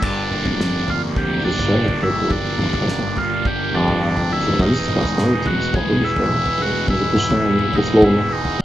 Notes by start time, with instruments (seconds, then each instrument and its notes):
0.02 picked electric bass G1, distorted electric guitar G2, transistor combo organ D4, harmonium G4 A#4 D5 A#5, kick, floor tom, crash
0.31 picked electric bass G1, distorted electric guitar A#3, mid tom
0.45 floor tom, high conga, low conga
0.59 picked electric bass G1, distorted electric guitar G3, snare
0.87 picked electric bass G1, distorted electric guitar A#3, transistor combo organ F4, floor tom, high conga, low conga
1.16 picked electric bass D2, distorted electric guitar D4, transistor combo organ G4, kick, floor tom, high conga
1.44 picked electric bass G1, transistor combo organ D4, distorted electric guitar G4
1.59 floor tom
1.73 picked electric bass G1, distorted electric guitar D4
1.88 floor tom
2.01 picked electric bass G1, distorted electric guitar A#3, transistor combo organ E4, low conga
2.16 high conga
2.31 picked electric bass G1, distorted electric guitar G2, transistor combo organ D4, kick, floor tom
2.59 picked electric bass G1, distorted electric guitar A#3, mid tom
2.73 floor tom, high conga, low conga
2.87 picked electric bass G1, distorted electric guitar G3, snare
3.15 picked electric bass G1, distorted electric guitar A#3, transistor combo organ F4, floor tom, high conga, low conga
3.44 picked electric bass G1, distorted electric guitar D4, transistor combo organ G4, kick, floor tom, high conga
3.74 picked electric bass G1, transistor combo organ D4, distorted electric guitar G4
3.88 floor tom
4.03 picked electric bass G1, distorted electric guitar D4
4.17 floor tom
4.30 picked electric bass D2, distorted electric guitar A#3, transistor combo organ E4, low conga
4.44 high conga
4.58 picked electric bass E1, distorted electric guitar E2, transistor combo organ D#4, harmonium G#4 B4 G#5 B5, kick, floor tom
4.88 picked electric bass E1, distorted electric guitar G#3, mid tom
5.02 floor tom, high conga, low conga
5.17 picked electric bass E1, distorted electric guitar E3, snare
5.45 picked electric bass E1, distorted electric guitar G#3, transistor combo organ F#4, floor tom, high conga
5.73 picked electric bass B1, distorted electric guitar B3, transistor combo organ G#4, kick, floor tom, high conga
6.02 picked electric bass E1, transistor combo organ E4, distorted electric guitar G#4
6.16 floor tom
6.30 picked electric bass E1, distorted electric guitar B3
6.46 floor tom
6.58 picked electric bass E1, distorted electric guitar G#3, transistor combo organ F#4, low conga
6.73 high conga
6.87 picked electric bass E1, distorted electric guitar E2, transistor combo organ E4, kick, floor tom
7.16 picked electric bass E1, distorted electric guitar G#3, mid tom
7.30 floor tom, high conga, low conga
7.44 picked electric bass E1, distorted electric guitar E3
7.59 mid tom
7.73 picked electric bass E1, distorted electric guitar G#3, transistor combo organ D#4, floor tom, high conga, low conga
8.01 picked electric bass E1, distorted electric guitar B3, transistor combo organ E4, kick, floor tom, high conga
8.29 picked electric bass E1, transistor combo organ D#4, distorted electric guitar G#4
8.45 floor tom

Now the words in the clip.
защищает эту демократию. А журналистика основывается на свободе слова. Мы запрещаем условно